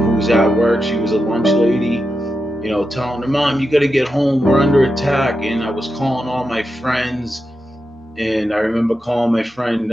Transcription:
0.00 4.42 D#2 medium
0.00 4.42 D#3 medium
0.00 0.18 G3 medium
0.00 0.18 D#4 medium
0.00 0.18 D5 medium
0.32 1.16 G3 medium
0.32 1.16 D#4 medium
0.32 1.16 D5 medium
1.43 3.21 G3 medium
1.43 3.21 D#4 medium
1.43 3.21 D5 medium
4.42 9.18 D#2 medium
4.42 9.15 G3 medium
4.42 9.18 D#4 soft
4.47 9.20 D5 medium

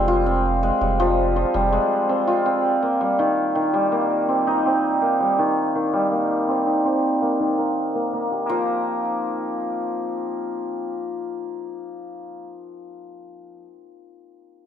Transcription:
0.00 0.71 F1 medium
0.00 0.98 F3 medium
0.00 0.80 G3 medium
0.00 0.62 G#3 medium
0.00 0.53 A#3 medium
0.00 0.26 C4 medium
0.00 0.34 D4 medium
0.08 2.27 F4 medium
0.26 2.09 C4 medium
0.63 1.71 G#3 medium
0.81 1.44 F1 loud
0.81 1.53 G3 medium
1.00 1.35 F3 loud
1.36 2.69 F3 medium
1.54 1.78 F1 medium
1.54 2.69 G3 medium
1.72 2.69 G#3 medium
2.09 2.45 C4 medium
2.27 5.64 F4 medium
2.46 4.28 C4 medium
2.82 3.92 A#3 medium
3.01 3.24 G3 medium
3.19 3.54 D#3 medium
3.55 5.37 D#3 medium
3.74 5.19 G3 medium
3.92 5.01 A#3 medium
4.29 4.65 C4 medium
4.47 6.66 D#4 loud
4.66 6.48 C4 medium
5.02 6.11 A#3 medium
5.20 5.43 G3 medium
5.39 5.74 D#3 medium
5.75 7.39 D#3 medium
5.93 7.45 G3 medium
6.12 7.21 A#3 medium
6.48 6.84 C4 medium
6.67 10.27 D#4 medium
6.85 10.85 C4 medium
7.22 7.95 A#3 medium
7.40 8.54 D#3 medium
7.58 10.41 A#4 medium
7.95 8.13 A#3 medium
8.13 12.42 A#3 medium
8.31 11.45 G4 medium
8.49 13.59 F3 medium

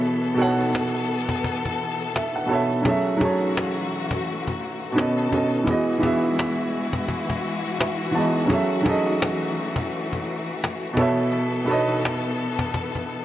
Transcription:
0.00 0.29 B2 medium
0.00 2.81 E3 medium
0.00 0.30 B3 medium
0.00 2.81 B3 medium
0.00 0.31 A4 medium
0.00 2.82 A4 medium
0.00 0.31 C#5 medium
0.00 0.33 E5 medium
0.00 shaker medium
0.24 shaker soft
0.34 1.62 B2 medium
0.34 1.63 B3 medium
0.34 1.64 A4 medium
0.34 cajon slap soft
0.34 shaker soft
0.40 1.65 C#5 medium
0.40 1.66 F#5 loud
0.59 shaker soft
0.72 cajon slap loud
0.72 shaker medium
0.94 cajon slap soft
0.94 shaker soft
1.09 cajon slap soft
1.29 cajon bass medium
1.29 shaker soft
1.44 cajon bass medium
1.44 shaker medium
1.64 cajon bass medium
1.64 shaker soft
1.99 cajon slap soft
1.99 shaker medium
2.14 2.34 E5 medium
2.14 cajon slap loud
2.14 cajon slap medium
2.14 shaker medium
2.35 2.49 F#5 medium
2.35 shaker soft
2.46 2.79 B2 medium
2.46 2.80 B3 medium
2.46 2.81 A4 medium
2.46 2.82 A5 medium
2.46 cajon slap soft
2.50 2.82 C#5 medium
2.50 2.83 E5 medium
2.50 shaker soft
2.71 shaker soft
2.82 4.94 E3 medium
2.82 3.15 F#3 medium
2.82 4.95 A3 medium
2.82 3.16 C#4 medium
2.82 4.94 F#4 medium
2.82 3.17 G#4 medium
2.82 cajon bass loud
2.82 shaker medium
2.87 3.17 A4 medium
2.87 3.19 E5 medium
3.06 shaker medium
3.16 4.44 F#3 medium
3.16 4.45 C#4 medium
3.21 4.46 G#4 medium
3.21 4.47 A4 medium
3.21 4.48 C#5 medium
3.21 cajon bass medium
3.21 shaker soft
3.41 shaker soft
3.55 cajon slap loud
3.55 cajon slap medium
3.55 shaker medium
3.78 cajon slap soft
3.78 shaker soft
3.91 cajon slap soft
4.11 cajon bass medium
4.11 shaker medium
4.25 cajon slap soft
4.25 shaker medium
4.47 cajon bass medium
4.47 shaker soft
4.61 cajon slap soft
4.81 cajon slap soft
4.81 shaker medium
4.92 5.26 B2 medium
4.92 5.27 B3 medium
4.92 5.28 C#4 medium
4.97 5.67 D#3 medium
4.97 5.67 B3 medium
4.97 5.67 A4 medium
4.97 5.29 A4 medium
4.97 5.30 D#5 medium
4.97 cajon slap loud
4.97 cajon slap medium
4.97 shaker medium
5.19 shaker soft
5.28 5.62 B2 medium
5.28 5.63 B3 medium
5.28 5.63 C#4 medium
5.32 5.64 A4 medium
5.32 5.65 D#5 medium
5.32 cajon bass medium
5.32 shaker soft
5.52 cajon slap soft
5.52 shaker soft
5.63 5.97 E3 medium
5.63 13.25 E3 medium
5.63 8.47 G#3 medium
5.63 5.98 B3 medium
5.63 8.47 E4 medium
5.63 10.92 F#4 medium
5.63 5.99 F#4 medium
5.63 cajon bass loud
5.63 shaker medium
5.69 6.00 G#4 medium
5.69 6.01 D#5 medium
5.90 shaker soft
5.98 7.26 E3 medium
5.98 7.27 B3 medium
5.98 7.28 F#4 medium
6.03 7.29 G#4 medium
6.03 7.30 E5 loud
6.03 cajon bass medium
6.03 shaker soft
6.24 shaker soft
6.38 cajon slap loud
6.38 cajon slap medium
6.38 shaker medium
6.59 cajon slap soft
6.59 shaker soft
6.73 cajon slap soft
6.93 cajon bass medium
6.93 shaker soft
7.08 cajon bass medium
7.08 shaker medium
7.29 cajon bass medium
7.29 shaker soft
7.63 cajon slap soft
7.63 shaker medium
7.79 8.12 E5 medium
7.79 cajon slap loud
7.79 shaker medium
8.01 shaker soft
8.11 8.44 E3 medium
8.11 8.45 B3 medium
8.11 8.46 F#4 medium
8.11 8.47 A5 medium
8.11 cajon slap soft
8.11 shaker soft
8.17 8.47 G#3 medium
8.17 8.48 D#5 medium
8.35 cajon slap soft
8.35 shaker soft
8.46 8.79 F#3 medium
8.46 10.94 A3 medium
8.46 8.80 C#4 medium
8.46 8.81 G#4 medium
8.46 cajon bass loud
8.46 shaker medium
8.51 8.82 A4 medium
8.51 8.83 E5 medium
8.71 shaker medium
8.82 10.09 F#3 medium
8.82 10.10 C#4 medium
8.82 10.11 G#4 medium
8.82 cajon bass medium
8.82 shaker soft
8.87 10.12 A4 medium
8.87 10.13 D#5 loud
9.06 shaker medium
9.19 cajon slap loud
9.19 shaker medium
9.23 cajon slap loud
9.42 cajon slap soft
9.42 shaker medium
9.56 cajon slap soft
9.76 cajon bass loud
9.76 shaker soft
9.91 cajon slap soft
9.91 shaker medium
10.11 cajon bass medium
10.11 shaker medium
10.27 cajon slap soft
10.47 cajon slap soft
10.47 shaker medium
10.61 cajon slap loud
10.61 cajon slap medium
10.61 shaker medium
10.83 shaker soft
10.93 11.58 B2 medium
10.93 11.59 B3 medium
10.93 13.25 B3 medium
10.93 13.25 A4 medium
10.93 11.60 A4 medium
10.93 cajon bass loud
10.93 shaker soft
10.99 11.61 C#5 medium
10.99 11.62 E5 loud
11.17 shaker soft
11.30 cajon slap soft
11.30 shaker medium
11.53 shaker medium
11.64 12.92 B2 medium
11.64 12.92 B3 medium
11.64 12.93 A4 medium
11.64 shaker soft
11.70 12.94 C#5 medium
11.70 12.95 D#5 loud
11.87 shaker medium
12.01 shaker medium
12.05 cajon slap loud
12.24 cajon slap soft
12.24 shaker medium
12.39 cajon slap soft
12.59 cajon bass loud
12.59 shaker medium
12.74 cajon bass medium
12.74 shaker medium
12.93 cajon bass medium
12.93 shaker soft
13.09 cajon slap soft

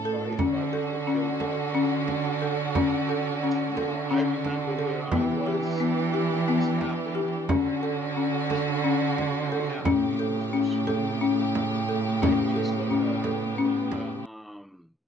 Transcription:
0.00 0.40 A2 medium
0.00 0.35 C#3 medium
0.00 0.35 A3 medium
0.00 0.36 A4 medium
0.05 0.26 A4 medium
0.39 5.14 D3 medium
0.39 5.09 D3 medium
0.39 0.60 C#4 medium
0.39 5.09 C#4 medium
0.39 5.09 F#4 medium
0.39 frame drum medium
0.73 0.94 A4 medium
1.07 1.28 C#4 medium
1.40 1.61 A4 medium
1.40 frame drum soft
1.75 2.16 C#4 medium
2.08 frame drum soft
2.42 2.62 A4 medium
2.75 2.96 C#4 medium
2.75 frame drum medium
3.09 3.30 A4 medium
3.43 3.64 C#4 medium
3.77 3.98 A4 medium
3.77 frame drum soft
4.11 4.52 C#4 medium
4.45 frame drum soft
4.79 4.99 A4 medium
5.12 7.50 E3 medium
5.12 7.47 E3 medium
5.12 5.33 B3 medium
5.12 7.47 D4 medium
5.12 7.47 G4 medium
5.12 frame drum medium
5.47 5.67 G4 medium
5.80 6.01 B3 medium
6.14 6.34 G4 medium
6.48 6.89 B3 medium
6.81 frame drum soft
7.15 7.36 G4 medium
7.48 9.83 D3 medium
7.48 9.87 D3 medium
7.48 9.83 C#4 medium
7.48 7.70 C#4 medium
7.48 9.83 F#4 medium
7.48 frame drum medium
7.83 8.04 A4 medium
8.17 8.37 C#4 medium
8.50 8.71 A4 medium
8.50 frame drum soft
8.84 9.25 C#4 medium
9.18 frame drum soft
9.52 9.73 A4 medium
9.85 14.26 A2 medium
9.85 14.26 C#3 medium
9.85 12.20 A3 medium
9.85 10.06 C#4 medium
9.85 14.26 G4 medium
9.85 frame drum medium
10.19 10.40 A4 medium
10.53 10.74 C#4 medium
10.87 11.08 A4 medium
10.87 frame drum soft
11.21 11.62 C#4 medium
11.55 frame drum soft
11.89 12.09 A4 medium
12.22 14.26 B3 medium
12.22 12.43 C#4 medium
12.22 frame drum medium
12.56 12.77 A4 medium
12.90 13.11 C#4 medium
12.90 frame drum soft
13.24 13.45 A4 medium
13.24 frame drum soft
13.58 14.00 C#4 medium
13.92 frame drum soft

